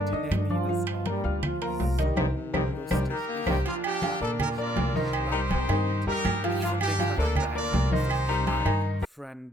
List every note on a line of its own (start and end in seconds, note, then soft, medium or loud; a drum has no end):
0.00 0.29 D3 medium
0.00 0.29 D4 loud
0.12 0.29 F2 medium
0.12 0.43 D#4 medium
0.12 0.43 D#5 medium
0.12 0.43 D#6 medium
0.12 high conga soft
0.30 1.18 G2 medium
0.30 0.50 D3 medium
0.30 0.51 D4 medium
0.30 high conga medium
0.30 high timbale medium
0.30 low timbale medium
0.30 claves medium
0.50 0.85 F3 medium
0.50 0.65 D4 medium
0.50 0.85 F4 medium
0.50 0.66 D5 medium
0.50 0.66 D6 medium
0.50 high conga medium
0.69 0.99 F3 medium
0.69 0.99 F4 medium
0.69 0.99 F5 medium
0.69 high conga soft
0.87 1.05 F3 medium
0.87 1.05 F4 medium
0.87 high conga soft
0.87 high timbale medium
0.87 claves medium
1.06 1.41 G2 medium
1.06 1.41 G3 medium
1.06 1.21 A#3 medium
1.06 1.21 A#4 medium
1.06 1.21 A#5 medium
1.06 high conga medium
1.06 high timbale medium
1.06 low timbale medium
1.24 1.76 D2 medium
1.24 1.54 F4 medium
1.24 1.55 F5 medium
1.24 1.55 F6 medium
1.43 1.62 F3 medium
1.43 1.61 F4 medium
1.43 high conga soft
1.43 low conga medium
1.43 high timbale medium
1.43 claves medium
1.61 1.97 F3 medium
1.61 1.92 A#3 medium
1.61 1.97 F4 medium
1.61 1.92 A#4 medium
1.61 1.92 A#5 medium
1.61 high conga soft
1.61 high timbale medium
1.80 2.14 C2 medium
1.80 high conga medium
1.80 low timbale medium
1.98 2.17 G2 medium
1.98 2.14 D#3 medium
1.98 2.17 G3 medium
1.98 2.14 D#4 medium
1.98 2.14 D#5 medium
1.98 high conga soft
1.98 high timbale medium
2.16 2.30 C2 medium
2.16 2.26 C3 loud
2.16 2.26 D#3 loud
2.16 2.26 G3 medium
2.16 2.29 G4 medium
2.16 2.29 A#4 medium
2.16 2.29 C5 medium
2.16 high conga loud
2.16 high timbale loud
2.16 claves medium
2.36 2.56 C3 medium
2.53 2.68 C2 medium
2.53 2.63 C3 medium
2.53 2.74 D3 medium
2.53 2.63 D#3 medium
2.53 2.63 G3 medium
2.53 2.66 G4 medium
2.53 2.66 A#4 medium
2.53 2.66 C5 medium
2.53 high conga medium
2.53 high timbale medium
2.53 claves loud
2.73 2.90 D#3 medium
2.90 3.05 C2 loud
2.90 3.00 C3 medium
2.90 3.08 D#3 medium
2.90 3.00 D#3 medium
2.90 3.00 G3 medium
2.90 3.03 G4 loud
2.90 3.03 A#4 medium
2.90 3.03 C5 loud
2.90 high conga loud
2.90 high timbale medium
2.90 claves medium
3.10 3.18 D#3 medium
3.10 3.62 D#4 medium
3.10 3.46 G4 medium
3.10 3.45 A#4 loud
3.28 3.63 A#3 medium
3.46 3.60 C2 medium
3.46 3.56 C3 medium
3.46 3.56 D#3 medium
3.46 3.56 G3 medium
3.46 3.59 G4 medium
3.46 3.65 G4 medium
3.46 3.59 A#4 medium
3.46 3.59 C5 medium
3.46 high conga loud
3.46 high timbale loud
3.46 claves medium
3.65 3.96 F3 medium
3.65 3.84 A#3 medium
3.65 3.84 D4 medium
3.65 3.96 F4 medium
3.65 3.75 F4 medium
3.65 3.96 F5 medium
3.65 low agogo medium
3.84 4.55 A#3 medium
3.84 4.40 D4 medium
3.84 4.19 G4 loud
3.84 high conga soft
3.84 low agogo loud
3.84 claves medium
4.02 4.17 F3 medium
4.02 4.18 F4 medium
4.02 4.18 F5 medium
4.02 high conga medium
4.02 low timbale medium
4.02 low agogo medium
4.21 4.73 A#2 medium
4.21 4.52 A#3 medium
4.21 4.30 A4 medium
4.21 4.52 A#4 medium
4.21 4.52 D5 medium
4.21 high conga soft
4.39 5.10 D4 medium
4.39 4.58 F4 medium
4.39 4.49 A#4 loud
4.39 high conga soft
4.39 low conga medium
4.39 low agogo loud
4.39 claves medium
4.58 4.88 A#3 medium
4.58 5.10 F4 medium
4.58 4.88 A#4 medium
4.58 5.10 A#4 medium
4.58 4.89 D5 medium
4.58 4.93 D5 loud
4.58 high conga soft
4.76 5.63 C2 medium
4.76 high conga medium
4.76 low timbale medium
4.76 low agogo medium
4.94 5.26 D#3 medium
4.94 5.26 D#4 medium
4.94 6.03 D#4 medium
4.94 6.03 G4 medium
4.94 6.03 C5 loud
4.94 5.26 D#5 medium
4.94 high conga medium
5.13 high conga soft
5.13 low agogo loud
5.13 claves medium
5.32 5.63 G3 medium
5.32 5.40 D#4 loud
5.32 5.63 G4 medium
5.32 5.63 A#4 medium
5.32 high conga soft
5.51 5.94 C4 medium
5.51 high conga medium
5.51 low timbale medium
5.51 low agogo medium
5.69 6.03 G2 loud
5.69 6.00 D#3 medium
5.69 6.00 D#4 medium
5.69 6.00 D#5 medium
5.69 high conga soft
5.69 low agogo loud
5.69 claves medium
5.88 high conga soft
6.06 6.23 F2 medium
6.06 6.37 G3 medium
6.06 6.58 D#4 medium
6.06 6.43 G4 medium
6.06 6.37 G4 medium
6.06 6.41 A#4 loud
6.06 6.37 A#4 medium
6.06 high conga soft
6.25 7.11 G2 medium
6.25 high conga medium
6.25 low timbale medium
6.25 low agogo loud
6.25 claves medium
6.43 6.59 F3 loud
6.43 6.59 F4 medium
6.43 6.62 G4 medium
6.43 6.59 F5 medium
6.43 low agogo medium
6.62 6.93 F3 medium
6.62 6.80 A#3 medium
6.62 6.80 D4 medium
6.62 6.71 F4 medium
6.62 6.93 F4 medium
6.62 6.93 F5 medium
6.62 high conga soft
6.62 low agogo medium
6.80 7.51 A#3 medium
6.80 7.36 D4 medium
6.80 7.15 G4 loud
6.80 high conga soft
6.80 low agogo loud
6.80 claves medium
6.99 7.14 F3 medium
6.99 7.15 F4 medium
6.99 7.15 F5 medium
6.99 high conga medium
6.99 low timbale medium
6.99 low agogo medium
7.17 7.69 D2 medium
7.17 7.48 A#3 medium
7.17 7.35 A4 medium
7.17 7.48 A#4 medium
7.17 7.49 D5 medium
7.17 high conga soft
7.36 8.07 D4 medium
7.36 7.55 F4 medium
7.36 7.45 A#4 loud
7.36 high conga soft
7.36 low conga medium
7.36 low agogo loud
7.36 claves medium
7.54 7.85 A#3 medium
7.54 8.07 F4 medium
7.54 7.85 A#4 medium
7.54 8.07 A#4 medium
7.54 7.86 D5 medium
7.54 7.90 D5 loud
7.54 high conga soft
7.72 8.59 C2 loud
7.72 high conga medium
7.72 low timbale medium
7.72 low agogo medium
7.92 8.22 D#3 medium
7.92 8.22 D#4 medium
7.92 8.72 D#4 medium
7.92 8.72 G4 medium
7.92 8.76 C5 loud
7.92 8.22 D#5 medium
7.92 high conga medium
8.10 high conga soft
8.10 low agogo loud
8.10 claves medium
8.28 8.59 G3 medium
8.28 8.46 D#4 loud
8.28 8.59 G4 medium
8.28 8.59 A#4 medium
8.28 high conga soft
8.47 8.90 D#4 loud
8.47 high conga medium
8.47 low timbale medium
8.47 low agogo medium
8.65 9.00 G2 medium
8.65 8.96 D#3 medium
8.65 8.96 D#4 medium
8.65 8.96 D#5 medium
8.65 high conga soft
8.65 low agogo loud
8.65 claves medium
8.84 high conga soft
9.01 9.05 F2 medium
9.01 9.05 G3 medium